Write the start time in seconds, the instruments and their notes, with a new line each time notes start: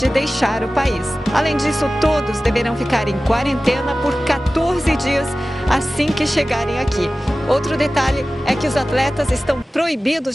0.04 fingered electric bass B1, grand piano B2 A#3 C#4 D#4 F#4 A#4, horn section F#3 A#3 D#4 F#4, tonewheel organ A#4 D#5 A#5 C#6, kick, ride bell
0.45 ride bell
0.85 fingered electric bass F#1, kick, ride bell
1.25 fingered electric bass G#1, grand piano G#2 A#3 C4 D#4 F#4 G#4, horn section G#3 C#4 D#4 G#4, tonewheel organ A#4 F#5 G#5, snare, ride bell
1.32 grand piano C#4
1.65 snare, ride bell
2.05 fingered electric bass C2, kick, ride bell
2.44 fingered electric bass C#2, grand piano C#3 G#3 C#4 E4 G#4, horn section G#3 C#4, tonewheel organ G#4 F5, kick, ride bell
2.48 horn section F3 F4
2.54 grand piano F4
2.86 horn section C4 C5, ride bell
3.26 fingered electric bass G#1, horn section C#4 C#5, kick, ride bell
3.65 fingered electric bass C#2, grand piano C#3 B3 C#4 D#4 E4 A#5, tonewheel organ B4 A#5 D#6, snare, ride bell
3.69 horn section B3 D#4 F4 B4, grand piano F4
4.06 ride bell
4.46 fingered electric bass F1, kick, ride bell
4.83 fingered electric bass F#1, grand piano A#3 C#4 F5, tonewheel organ F#4 G#4, kick, ride bell
4.87 horn section F#3 A#3 C#4 F#4, grand piano F#4 G#4
5.28 ride bell
5.67 fingered electric bass F1, kick, ride bell
6.08 horn section G#3 G#4, snare, ride bell
6.48 horn section G#3 G#4, snare, ride bell
6.87 fingered electric bass G1, kick, ride bell
6.92 horn section G#3 G#4
7.27 fingered electric bass G#1, grand piano G#2 G#3 C#4 F4 G#4 C#5, tonewheel organ C#5 C#6, kick, ride bell
7.31 horn section F3 G#3 C#4 F4
7.68 ride bell
8.08 fingered electric bass F1, kick, ride bell
8.47 fingered electric bass G#1, grand piano G#2 F#3 A#3 F4 G4 C5, tonewheel organ A#4 D#5 C6, snare, ride bell
8.57 grand piano G#4
8.88 ride bell
9.29 fingered electric bass F1, kick, ride bell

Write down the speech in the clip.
de deixar o país. Além disso, todos deverão ficar em quarentena por 14 dias assim que chegarem aqui. Outro detalhe é que os atletas estão proibidos